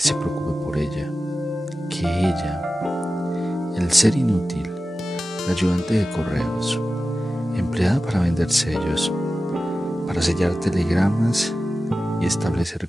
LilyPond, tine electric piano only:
\new Staff \with { instrumentName = "Tine electric piano" } { \time 4/4 \key d \minor \tempo 4 = 76 << { r2 r8 <d'' f''>16 <e'' g''>8 <d'' f''>8 r16 | r1 | r1 | r1 | } \\ { <d d' e' f' c''>2.~ <d d' e' f' c''>8 <f c' ees' g' a'>8~ | <f c' ees' g' a'>2.~ <f c' ees' g' a'>8 r8 | <bes, bes cis' d' a' c''>2. <fis cis' dis' gis' ais'>4 | <f c' d' g' a'>2. <a, e bes cis' g' a'>4 | } >> }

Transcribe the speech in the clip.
se preocupe por ella, que ella, el ser inútil, la ayudante de correos, empleada para vender sellos, para sellar telegramas y establecer